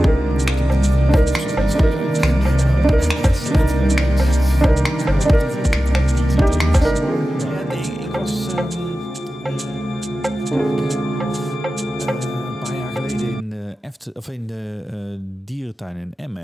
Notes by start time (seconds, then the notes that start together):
Already playing: D5
0.00 C2 C3 D#3 G3 A#3 D4 D#4
0.04 A#4, kick
0.39 shaker
0.47 C2, finger snap
0.70 low woodblock
0.83 shaker
1.09 D4
1.13 D#4 A#4, kick, low woodblock
1.27 shaker
1.35 finger snap
1.49 shaker
1.57 G1, low woodblock
1.71 shaker
1.75 D4 D#4
1.79 A#4, kick
2.15 shaker
2.23 C2, finger snap
2.45 low woodblock
2.59 shaker
2.84 D4 D#4
2.89 A#4, kick
3.02 D#2, shaker
3.10 finger snap
3.24 F2, kick, low woodblock, shaker
3.46 shaker
3.51 C2 D4, kick
3.55 D#4 A#4
3.90 shaker
3.98 C2, finger snap
4.20 low woodblock
4.33 shaker
4.61 D4 D#4, kick, low woodblock
4.69 A#4
4.77 shaker
4.85 finger snap
4.99 shaker
5.07 G1, low woodblock
5.21 shaker
5.25 D4 D#4
5.30 A#4, kick
5.65 kick, shaker
5.73 C2, finger snap
5.86 shaker
5.95 finger snap, low woodblock
6.08 shaker
6.17 shaker
6.38 D4 D#4, kick
6.42 G4
6.52 D#2, shaker
6.60 finger snap
6.74 kick, low woodblock, shaker
6.81 G1 D4 D#4 A#4
6.96 shaker
7.01 D2 C3 D3 G#3 C4 F4
7.06 F4 G#4 D6
7.40 shaker
7.70 low woodblock
7.84 shaker
8.14 low woodblock
8.28 shaker
8.49 shaker
8.58 low woodblock
8.71 shaker
9.15 shaker
9.45 low woodblock
9.59 shaker
10.03 shaker
10.24 low woodblock, shaker
10.46 shaker
10.51 D3 C4
10.57 F4 G#4
10.90 shaker
11.20 low woodblock
11.34 shaker
11.64 low woodblock
11.78 shaker
12.00 shaker
12.08 low woodblock
12.22 shaker
12.66 shaker
12.96 low woodblock
13.09 shaker
13.18 shaker